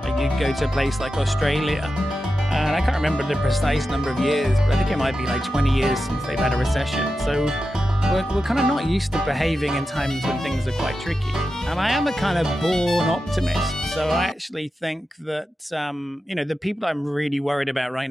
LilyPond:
<<
  \new Staff \with { instrumentName = "Resonator guitar played with a steel bar" } { \time 4/4 \key g \major \tempo 4 = 218 d''8 e''8 fis''8 g''8 e''8 c''8 r4 | r8 e''8 fis''8 a''8 g''8 b'8 d''8 g''8 | fis''8 g''8 a''8 fis''8 g''8 fis''8 e''8 ees''8 | d''8 c''8 b'8 a'8 b'8 c''8 d''8 ees''8 |
d''8 c''8 b'8 a'8 b'2 | r4 c''8 bes'8 b'8 d''8 g''8 b''8 | a''4. e''8 d''4. r8 | r1 |
r1 | r1 | r1 | r1 |
r1 | }
  \new Staff \with { instrumentName = "Fiddle" } { \time 4/4 \key g \major r1 | r1 | r1 | r1 |
r1 | r1 | r1 | r1 |
r2 d''8 g'8 b'8 d''8 | e''8 fis''8 d''8 cis''8 c''8 b'8 a'8 fis'8 | g'8 fis'8 a'8 bes'8 b'8 d'8 g'8 b'8 | a'8 b'8 d''8 e''8 fis''8 a''8 r4 |
d''8 ees''8 e''8 fis''8 \tuplet 3/2 { g''8 d''8 b'8 } g'8 a'8 | }
  \new Staff \with { instrumentName = "Mandolin" } { \time 4/4 \key g \major r1 | r1 | r1 | r1 |
r4 <b g' d'' g''>8 r4. <b g' d'' g''>8 r8 | r4 <b g' d'' g''>8 r4. <b g' d'' g''>8 r8 | r4 <a fis' d'' a''>8 r4. <a fis' d'' a''>8 r8 | r4 <b g' d'' g''>8 r4. <b g' d'' g''>8 r8 |
r4 <b g' d'' g''>8 r4. <b g' d'' g''>8 r8 | r4 <c' e' c'' g''>8 r4. <c' e' c'' g''>8 r8 | r4 <b g' d'' g''>8 r4. <b g' d'' g''>8 r8 | r4 <a fis' d'' a''>8 r4. <a fis' d'' a''>8 r8 |
r4 <b g' d'' g''>8 r4. <b g' d'' g''>8 r8 | }
  \new Staff \with { instrumentName = "Five-string banjo" } { \time 4/4 \key g \major c'8 g8 e'8 g'8 c'8 g'8 c'8 g'8 | g8 b8 d8 b8 g8 d'8 b8 g8 | g8 d'8 g8 d'8 g8 d'8 b8 g8 | b4 d'8 g'8 b8 g'8 b8 g'8 |
d8 d'8 g8 g'8 d'8 b8 g'8 b8 | b8 g8 d'8 g'8 b8 g'8 b8 g'8 | a8 d'8 a8 d'8 a8 d'8 d'8 a8 | g8 b8 d8 b8 g8 d'8 b8 g8 |
r4 <g b d'>8 r4. <g b d'>8 r8 | r4 <g c' e'>8 r4. <g c' e'>8 r8 | r4 <g b d'>8 r4. <g b d'>8 r8 | r4 <a d'>8 r4. <a d'>8 r8 |
r4 <g b d'>8 r4. <g b d'>8 r8 | }
  \new Staff \with { instrumentName = "Steel-string acoustic guitar" } { \clef bass \time 4/4 \key g \major << { r4 <e g c' e'>8 <c' e'>8 r2 | r4 <d g b g'>4 r4 <d g b g'>4 | r4 <d g b g'>4 r4 <d g b g'>4 | r4 <d g b g'>8 <b g'>8 r4 <d g b g'>4 |
r4 <d g b g'>4 r4 <d g b g'>8 <b g'>8 | r4 <d g b g'>8 <b g'>8 r4 <d g b g'>4 | r4 <d a d' fis'>8 <d' fis'>8 r2 | r4 <d g b g'>8 <b g'>8 r4 <d g b g'>4 |
r4 <d g b g'>8 <b g'>8 r2 | r4 <e g c' e'>8 <c' e'>8 r2 | r4 <d g b g'>8 <b g'>8 r2 | r4 <d a d' fis'>4 r4 <d a d' fis'>8 <d' fis'>8 |
r4 <d g b g'>4 r4 <d g b g'>8 <b g'>8 | } \\ { c2 b,4 a,4 | g,2 d2 | g,2 d2 | g,2 d2 |
g,2 d2 | g,2 d2 | d2 b,4 a,4 | g,2 d2 |
g,2 a,4 b,4 | c2 b,4 a,4 | g,2 b,4 c4 | d2 a,2 |
g,2 d2 | } >> }
  \new Staff \with { instrumentName = "Upright bass" } { \clef bass \time 4/4 \key g \major c,2 g,,2 | g,,2 d,2 | g,,2 d,2 | g,,2 d,2 |
g,,2 d,2 | g,,4 a,,4 b,,4 c,4 | d,2 a,,2 | g,,2 d,2 |
g,,2 d,2 | c,2 g,,2 | g,,2 d,2 | d,2 a,,2 |
g,,2 d,2 | }
>>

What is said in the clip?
Like you go to a place like Australia, and I can't remember the precise number of years, but I think it might be like 20 years since they've had a recession. So we're, we're kind of not used to behaving in times when things are quite tricky. And I am a kind of born optimist. So I actually think that, um, you know, the people I'm really worried about right